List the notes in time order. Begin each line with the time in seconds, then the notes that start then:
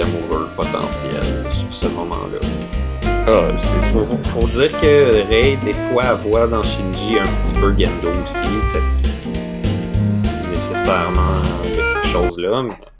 Already playing: D#4 G4 D5 F5
0.02 G2 D#3 G3 D4 F4, kick, snare, hi-hat pedal, ride
0.20 D3 G3 C4 D4, muted upright bass stroke
0.31 F2 D#3 G3 D4 F4, kick, ride
0.61 D#2 D#3 G3 D4 D#4 F4, kick, snare, hi-hat pedal, ride
0.81 D4, snare, ride
0.91 D2 D3 G#3 C4 D4 F4 G#4 C5, kick, ride
1.11 snare
1.21 C2 D3 G#3 C4 F4, kick, snare, hi-hat pedal, ride
1.27 C4
1.45 D4
1.52 G2 F3 B3 D4 G4 B4 F5, kick, ride
1.70 muted upright bass stroke
1.82 F2 G2 F3 G3 B3 D4 F4, kick, snare, hi-hat pedal, ride
2.01 muted upright bass stroke
2.11 D#2 C3 G3 A#3 C4 D#4 G4 A#4 D#5, kick, ride
2.31 muted upright bass stroke
2.42 D2 C3 F3 G3 A#3 D#4 G4, kick, snare, hi-hat pedal, ride
2.61 muted upright bass stroke, ride
2.72 C2 C3 G3 A#3 D#4, kick, ride
3.02 G1 C3 G3 A#3 D#4 F4, kick, snare, hi-hat pedal, ride
3.23 D#4
3.33 F1 F2 D#3 F3 G#3 A#3 C4 D#4 F4 G4 G#4, kick, ride
3.63 G#1 F2 D#3 G#3 C4 D4, kick, snare, hi-hat pedal, ride
3.82 D3 G3 C4 D#4 G4, ride
3.92 A#1 A#2 G#3 D4 G4 D5, mid tom
4.11 mid tom
4.22 F2 A#2 G#3 D4 G4, snare, hi-hat pedal
4.41 kick, crash
4.52 D#2 D#3 G3 D4 F4, kick
4.72 D4, snare
4.82 G2 D#3 G3 D4 F4, kick, snare, hi-hat pedal, ride
5.00 G3 C4 F4 A#4, ride
5.11 F2 D#3 G3 D4 F4 F#4, kick, ride
5.31 G4, muted upright bass stroke, kick
5.42 G2 D#3 G3 D4 D#4 F4, kick, snare, hi-hat pedal, ride
5.61 B3 E4 A4 C#5, ride
5.71 A2 G3 C#4 F#4, kick, ride
5.76 E4
6.02 F#2 A2 G3 B3 C#4 E4 F#4 A4 C#5, kick, snare, hi-hat pedal, ride
6.21 ride
6.32 C#2 A2 G3 C#4 F#4, kick, ride
6.53 C#4
6.62 A1 A2 G3 C#4 F#4, kick, snare, hi-hat pedal, ride
6.93 G#1 G#3 C4 F#4 G4 A#4, kick, ride
7.13 G4
7.24 G1 G#3 C4 G4 A#4, kick, snare, hi-hat pedal, ride
7.28 D#4
7.44 F3 A#3 D#4 G4
7.54 G#1 G#3 C4 G4, kick, ride
7.58 A#4
7.83 C2 G#3 C4 G4 A#4, kick, snare, hi-hat pedal, ride
7.88 D#4
8.02 D4, ride
8.14 G1 G2 F3 A#3 C#4, kick, ride
8.18 C#4
8.34 F4
8.43 A#1 G2 F3 A#3 C#4 G4, kick, snare, hi-hat pedal, ride
8.63 kick
8.73 C2 C3 G#3 A#3 E4, kick, ride
9.04 E2 C3 G#3 A#3 E4, kick, snare, hi-hat pedal, ride
9.23 F3 A#3 D#4 G4, ride
9.33 F2 F3 G#3 D#4 G4 F5, kick, ride
9.52 muted upright bass stroke
9.63 G2 F3 G#3 A#3 D#4 G4, kick, snare, hi-hat pedal, ride
9.83 muted upright bass stroke, ride
9.94 G#2 F3 G#3 D#4 G4, kick, ride
10.24 D#2 F3 G#3 D#4 G4, kick, snare, hi-hat pedal, ride
10.28 F4
10.43 D#4, ride
10.53 G2 F3 G3 B3 D4 F4 B4, kick, ride
10.74 F4
10.84 F2 G2 F3 B3 D4 G4, kick, snare, hi-hat pedal, ride
11.03 ride
11.13 D2 G2 F3 B3 D4, kick, ride
11.24 snare
11.34 snare
11.43 B1 G2 F3 B3 D4, kick, snare, hi-hat pedal, ride
11.62 A4, snare
11.73 C2 C3 F3 A#3 D#4 A#4 D5, kick, ride
11.78 A#4
11.95 G#4
12.03 A#1 C3 F3 A#3 D#4 G4, kick, snare, hi-hat pedal, ride
12.23 F4, ride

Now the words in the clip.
amoureux potentiel sur ce moment-là. Ah, c'est sûr. Faut, faut dire que Rei, des fois, voit dans Shinji un petit peu Gendo aussi, fait que nécessairement, il y a quelque chose là, mais